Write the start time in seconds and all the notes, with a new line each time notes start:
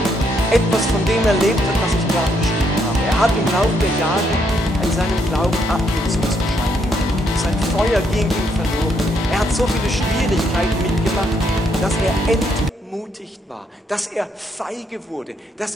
0.03 A1 A2 E3, snare, crash
0.20 C2 C3 G3 C4, kick, crash
0.37 A1 A2 E3 A3, kick, crash
0.55 A1 A2 E3, kick, crash
0.71 C2 C3 G3 C4, snare, crash
0.89 A1 A2 E3, kick, crash
1.06 A1 A2 E3 A3, kick, crash
1.24 G1 G2 D3 G3, kick, crash
1.39 A1 A2 E3, snare, crash
1.57 C2 C3 G3 C4, kick, crash
1.75 A1 A2 E3 A3, kick, crash
1.92 A1 A2 E3, kick, crash
2.07 C2 C3 G3 C4, snare, crash
2.26 A1 A2 E3, kick, crash
2.43 A1 A2 E3 A3, kick, crash
2.60 G1 G2 D3 G3, kick, crash
2.77 A1 A2 E3, snare, crash
2.95 C2 C3 G3 C4, kick, crash
3.11 A1 A2 E3 A3, kick, crash
3.29 A1 A2 E3, kick, crash
3.44 C2 C3 G3 C4, snare, crash
3.63 A1 A2 E3, kick, crash
3.80 D2 D3 A3 D4, kick, crash
3.98 crash
4.14 E2 E3 B3 E4, snare
4.31 A1 A2 E3 A3, floor tom
4.49 A1 A2 E3 A3, kick, open hi-hat
4.58 kick
4.66 G2 A2 E3, kick
4.75 kick
4.83 E2 A2 E3, kick, snare, open hi-hat
4.92 kick
5.01 A2 E3 A3, kick
5.10 kick
5.18 A1 A2 E3, kick, open hi-hat
5.27 kick
5.35 A1 A2 E3, kick
5.44 kick
5.52 A2 E3 A3, kick, snare, open hi-hat
5.62 kick
5.71 A2 E3, kick
5.79 kick
5.88 A1 A2 E3 A3, kick, open hi-hat
5.97 kick
6.05 A1 A2 E3, kick
6.14 kick
6.22 A1 A2 E3, kick, snare, open hi-hat
6.32 kick
6.40 A1 A2 E3 A3, kick
6.49 kick
6.57 G1 G2 D3 G3, kick, open hi-hat
6.67 kick
6.74 D2 G2 D3, kick
6.84 kick
6.92 G1 G2 D3 G3, kick, snare, open hi-hat
7.01 kick
7.09 B1 G2 D3, kick
7.18 kick
7.26 A1 A2 E3 A3, kick, open hi-hat
7.36 kick
7.45 G2 A2 E3, kick
7.53 kick
7.62 E2 A2 E3, kick, snare, open hi-hat
7.70 kick
7.78 A2 E3 A3, kick
7.87 kick
7.95 A1 A2 E3, kick, open hi-hat
8.05 kick
8.13 A1 A2 E3, kick
8.22 kick
8.30 A2 E3 A3, kick, snare, open hi-hat
8.39 kick
8.47 A2 E3, kick
8.56 kick
8.64 A1 A2 E3 A3, kick, open hi-hat
8.73 kick
8.81 A1 A2 E3, kick
8.90 kick
8.98 A1 A2 E3, kick, snare, open hi-hat
9.08 kick
9.15 A1 A2 E3 A3, kick
9.25 kick
9.32 G1 G2 D3 G3, kick, open hi-hat
9.42 kick
9.50 D2 G2 D3, kick
9.60 kick
9.66 C2 C3 G3 C4, kick, snare, open hi-hat
9.77 kick
9.85 G1 C3 G3, kick
9.94 kick
10.01 A1 A2 E3 A3, kick, open hi-hat
10.11 kick
10.19 G2 A2 E3, kick
10.29 kick
10.37 E2 A2 E3, kick, snare, open hi-hat
10.46 kick
10.54 A2 E3 A3, kick
10.63 kick
10.72 A1 A2 E3, kick, open hi-hat
10.81 kick
10.89 A1 A2 E3, kick
10.98 kick
11.06 A2 E3 A3, kick, snare, open hi-hat
11.15 kick
11.23 A2 E3, kick
11.32 kick
11.41 A1 A2 E3 A3, kick, open hi-hat
11.49 kick
11.57 A1 A2 E3, kick
11.66 kick
11.73 A1 A2 E3, kick, snare, open hi-hat
11.83 kick
11.90 A1 A2 E3 A3, kick
12.00 kick
12.06 G1 G2 D3 G3, kick, open hi-hat
12.17 kick
12.24 D2 G2 D3, kick
12.34 kick
12.41 G1 G2 D3 G3, kick, snare, open hi-hat
12.51 kick
12.59 B1 G2 D3, kick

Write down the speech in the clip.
etwas von dem erlebt hat, was ich gerade beschrieben habe. Er hat im Lauf der Jahre in seinem Glauben Abnutzungserscheinungen erlebt. Sein Feuer ging ihm verloren. Er hat so viele Schwierigkeiten mitgemacht, dass er entmutigt war, dass er feige wurde, dass